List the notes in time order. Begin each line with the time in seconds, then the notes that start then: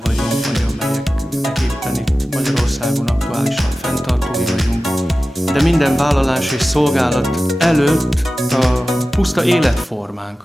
0.06 C#2, kick, crash, shaker
0.18 C#4 E4 G#4 B4 C#5, closed hi-hat, shaker
0.31 C#3 C#5, open hi-hat, shaker
0.44 C#3, clap, closed hi-hat, shaker
0.56 C#2 B4, kick, snare, clap, shaker
0.69 closed hi-hat, shaker
0.81 C#3 C#4 E4 G#4 B4 C#5 E5, open hi-hat, shaker
0.94 closed hi-hat, shaker
1.06 G#1 C#4 E4 G#4 B4 C#5 E5, kick, shaker
1.19 closed hi-hat, shaker
1.32 C#3, open hi-hat, shaker
1.44 C#4 E4 G#4 B4 D#5 E5, closed hi-hat, shaker
1.57 B1 G#5, kick, snare, clap, shaker
1.69 C#4 E4 G#4 B4 C#5, closed hi-hat, shaker
1.82 C2 F#5, open hi-hat, shaker
1.95 closed hi-hat, shaker
2.08 C#2, kick, shaker
2.20 closed hi-hat, shaker
2.33 C#3 C#5, open hi-hat, shaker
2.45 C#3, clap, closed hi-hat, shaker
2.58 C#2 B4, kick, snare, clap, shaker
2.71 closed hi-hat, shaker
2.83 C#3 C#5, open hi-hat, shaker
2.96 closed hi-hat, shaker
3.08 G#1 E5, kick, shaker
3.21 C#4 E4 G#4 B4 E5, closed hi-hat, shaker
3.34 C#3, open hi-hat, shaker
3.46 E5, closed hi-hat, shaker
3.59 E1 C#4 E4 G#4 B4 C#5 G#5, kick, snare, clap, shaker
3.72 closed hi-hat, shaker
3.84 F1 C#4 E4 G#4 B4 C#5 D#5, open hi-hat, shaker
3.97 closed hi-hat, shaker
4.09 F#1, kick, shaker
4.21 C#4 E4 F#4 A#4 C#5, closed hi-hat, shaker
4.34 F#2 C#5, open hi-hat, shaker
4.47 F#2, clap, closed hi-hat, shaker
4.59 F#1 A#4, kick, snare, clap, shaker
4.73 closed hi-hat, shaker
4.85 F#2 C#4 E4 F#4 A#4 C#5, open hi-hat, shaker
4.97 closed hi-hat, shaker
5.10 C#2 C#4 E4 F#4 A#4 C#5 E5, kick, shaker
5.23 closed hi-hat, shaker
5.35 F#2, open hi-hat, shaker
5.47 C#4 E4 F#4 A#4 E5, closed hi-hat, shaker
5.60 E1 G#5, kick, snare, clap, shaker
5.73 C#4 E4 F#4 A#4 E5, closed hi-hat, shaker
5.86 F1 F#5, open hi-hat, shaker
5.99 closed hi-hat, shaker
6.11 F#1, kick, shaker
6.23 closed hi-hat, shaker
6.36 F#2 C#5, open hi-hat, shaker
6.49 clap, closed hi-hat, shaker
6.61 F#1 E5, kick, snare, clap, shaker
6.74 closed hi-hat, shaker
6.86 F#2 C#5, open hi-hat, shaker
6.99 closed hi-hat, shaker
7.12 C#2 C#5, shaker
7.24 C#4 E4 F#4 A#4 C#5, closed hi-hat, shaker
7.37 F#2, open hi-hat, shaker
7.49 A#4, closed hi-hat, shaker
7.62 A#1 C#4 E4 F#4 A#4 C#5, snare, clap, shaker
7.75 closed hi-hat, shaker
7.87 B1 B3 D#4 F#4 B4 D#5, open hi-hat, shaker
8.00 closed hi-hat, shaker
8.13 kick, shaker
8.25 B3 D#4 F#4 B4 D#5, closed hi-hat, shaker
8.38 B2 C#5, open hi-hat, shaker
8.50 B2, clap, closed hi-hat, shaker
8.63 B1 B4, kick, snare, clap, shaker
8.76 closed hi-hat, shaker
8.88 B2 B3 D#4 F#4 B4 C#5 D#5, open hi-hat, shaker
9.01 closed hi-hat, shaker
9.13 F#1 B3 D#4 F#4 B4 D#5, kick, shaker
9.26 closed hi-hat, shaker
9.39 B2, open hi-hat, shaker
9.51 B3 D#4 F#4 B4 D#5, closed hi-hat, shaker
9.64 A1 G#5, kick, snare, clap, shaker
9.76 B3 D#4 F#4 B4 D#5, closed hi-hat, shaker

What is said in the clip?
vagyunk, vagy amelyeknek éppen itt Magyarországon aktuálisan fenntartói vagyunk. De minden vállalás és szolgálat előtt a puszta életformánk,